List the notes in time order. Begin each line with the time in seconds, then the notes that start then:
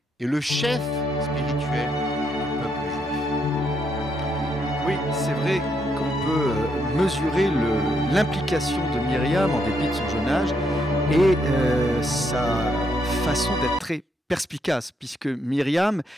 0.49 D3 D4 F#4
0.54 A4
0.59 D2 D3 A3 D4 F#4 A4 D5
1.64 A3 D4 F#4 A4 F#5
2.62 A3 D4 F#4 A4 A5
3.42 D3
3.47 C#4
3.51 E4
3.56 A4
3.61 D2 D3 A3 C#4 E4 A4 G5
4.62 F#5
5.11 E5
5.55 C#2 C#3
6.03 B5
6.31 D3
6.36 D4
6.40 F#4
6.44 A4
6.49 D2 D3 A3 D4 F#4 A4 A5
7.46 G5
8.40 A3 D4 F#4 A4 F#5
9.17 D3
9.21 D4
9.26 G#4
9.31 F4 B4 F5
9.35 D2 D3 G#3 D4
10.28 G#3 D4 F4 B4 D5
11.05 D3 D4
11.14 F#4
11.18 A4
11.23 D2 D3 A3 D4 F#4 D5
12.06 B2
12.10 D4
12.15 F#4
12.19 B4
12.25 B1 B2 B3 D4 F#4 D5 F#5
12.79 B5